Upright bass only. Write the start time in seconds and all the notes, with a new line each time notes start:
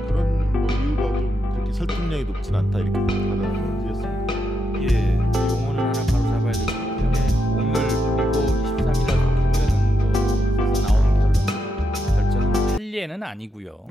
0.08 G1
2.48 G1
4.88 A1
6.08 A1
6.55 E1
6.98 E1
7.28 A1
8.78 E1
9.08 E1
9.68 G1
10.88 G1
11.34 G2
11.78 D2
12.08 G1